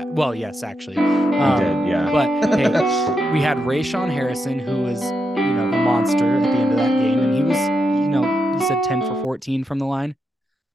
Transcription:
Already playing: clean electric guitar B3 G4
0.96 clean electric guitar G2 D3 B3 D4 E4
1.32 clean electric guitar D4
2.07 clean electric guitar D4, muted clean electric guitar stroke
2.46 clean electric guitar B3
2.80 clean electric guitar F#4
3.17 clean electric guitar E2 G4
3.95 clean electric guitar B3
4.29 muted clean electric guitar stroke
4.67 clean electric guitar G3
5.01 clean electric guitar B3
5.36 clean electric guitar G2 G4
5.72 clean electric guitar E4
6.09 clean electric guitar D4
6.44 clean electric guitar C4, muted clean electric guitar stroke
6.78 clean electric guitar C4
7.18 clean electric guitar G3
7.50 clean electric guitar G2 D4
8.23 clean electric guitar E4
8.60 clean electric guitar F#4, muted clean electric guitar stroke
9.01 clean electric guitar A3

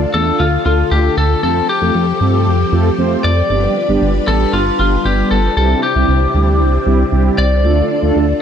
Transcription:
Already playing: string machine D3 D4 F4 A4
0.14 analog synth bass E2, analog polysynth A3 D4 F4 A4, lead electric guitar A4
0.40 analog synth bass D2, lead electric guitar F4
0.66 analog synth bass D2, analog polysynth A3 D4 F4 A4, lead electric guitar F4
0.91 analog synth bass D2, analog polysynth A3 D4 F4 A4, lead electric guitar G4
1.17 analog synth bass D2, lead electric guitar A4
1.43 analog synth bass F2, string machine F3 C4 G4, analog polysynth A3 C4 F4 A4, lead electric guitar A4
1.69 lead electric guitar G4
1.82 analog synth bass F2, analog polysynth A3 C4 F4 A4
1.95 analog synth bass F2
2.21 analog synth bass G2, analog polysynth A3 C4 F4 A4
2.47 analog synth bass F2
2.72 analog synth bass F2, analog polysynth A3 C4 F4 A4
2.98 analog synth bass F2, analog polysynth A3 C4 F4 C5
3.24 analog synth bass F2, lead electric guitar D5
3.50 analog synth bass G1, string machine G3 D4 F4 B4, analog polysynth G3 B3 D4 G4
3.89 analog synth bass G1, analog polysynth G3 B3 D4 G4
4.02 analog synth bass G1
4.28 analog synth bass A1, analog polysynth G3 B3 D4 G4, lead electric guitar A4
4.53 analog synth bass G1, lead electric guitar F4
4.79 analog synth bass G1, analog polysynth G3 B3 D4 G4, lead electric guitar F4
5.05 analog synth bass G1, analog polysynth G3 B3 D4 G4, lead electric guitar G4
5.31 analog synth bass G1, lead electric guitar A4
5.57 analog synth bass C2, string machine C3 C4 E4, analog polysynth G3 C4 E4 G4, lead electric guitar A4
5.83 lead electric guitar G4
5.96 analog synth bass C2, analog polysynth G3 C4 E4 G4
6.09 analog synth bass C2
6.35 analog synth bass D2, analog polysynth G3 C4 E4 G4
6.60 analog synth bass C2
6.86 analog synth bass C2, analog polysynth G3 C4 E4 G4
7.12 analog synth bass C2, analog polysynth G3 C4 E4 G4
7.38 analog synth bass C2, lead electric guitar D5
7.64 analog synth bass D2, string machine D3 F4 A4, analog polysynth A3 D4 F4 A4
8.03 analog synth bass D2, analog polysynth A3 D4 F4 A4
8.16 analog synth bass D2

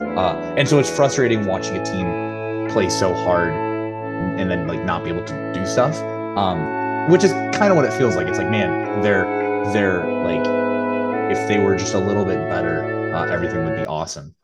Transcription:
0.05 bassoon E2, french horn F#3, clarinet D4, oboe E4, flute E5
0.67 french horn G#3, clarinet E4, oboe F#4, flute G#5
1.33 bassoon A2, french horn E3, clarinet C#4, oboe A4, flute G#5
2.00 french horn A3, oboe E4, clarinet E4
2.67 french horn E3, clarinet C#4, oboe A4, flute A5
3.34 french horn A3, oboe E4, clarinet E4
4.01 french horn E3, clarinet C#4, oboe A4
4.65 french horn A3, oboe E4, clarinet E4
5.27 french horn E3, clarinet C#4, oboe A4, flute E5
5.89 french horn A3, oboe E4, clarinet E4
6.51 bassoon A2, clarinet C#4, french horn F#4, oboe F#4, flute A5
7.11 flute F#5
7.68 french horn E4, clarinet F#4
8.26 clarinet E4, french horn F#4, flute G#5
8.84 bassoon G#2, clarinet D4, oboe E4, french horn G#4, flute F#5
9.41 oboe B4
9.99 clarinet B3, french horn B4, flute E5
11.12 bassoon A2, clarinet C#4, oboe A4, french horn A4, flute F#5
11.70 clarinet D4, french horn F#4
12.26 clarinet E4, flute E5
12.83 flute D5
13.12 flute B4
13.39 clarinet E4, flute C#5

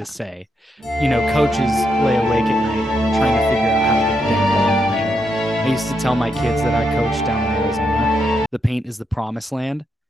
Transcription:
0.83 double bass section D2, cello section D2, violin section A4, flute F5, triangle
1.06 viola section A3 F4, violin section A4 D5
1.52 cello section D2, double bass section D2, violin section G4, flute G5
1.75 viola section A3 F4, violin section F4 A4 D5
1.99 violin section A#4
2.21 double bass section D2, cello section D2, viola section A3 E4, violin section A4 C#5, flute A5
2.44 viola section A3 E4, violin section A4 C#5
2.67 flute A#5
2.88 double bass section D2, cello section D2, violin section E5, flute A5
3.10 viola section A3 E4, violin section A4 C#5, flute G5
3.33 flute F5
3.45 flute E5
3.54 cello section D2, double bass section D2, flute G5
3.77 viola section A3 F4, violin section A4 D5
4.00 flute A5
4.22 double bass section G1, cello section G2, viola section A#3 D4, violin section G4 D5, flute A#5
4.45 viola section A#3 D4, violin section G4 D5
4.68 flute G5
4.92 double bass section A1, cello section A2, violin section C#5, flute E5
5.15 viola section A3 C#4, violin section E4 A4
5.62 double bass section A1, cello section A2
5.86 viola section A3 C#4, violin section E4 A4
6.33 double bass section D2, cello section D3, viola section A3 D4, violin section D4 A4, flute F5, triangle
6.57 viola section A3 D4, violin section D4 A4
7.03 double bass section D2, cello section D3, violin section G4, flute G5
7.26 viola section A3 D4, violin section D4 F4 A4
7.50 violin section A#4
7.72 double bass section D2, cello section D3, violin section A4, flute A5
7.94 viola section A3 C#4, violin section E4 A4
8.19 flute A#5
8.39 double bass section D2, cello section D3, flute A5

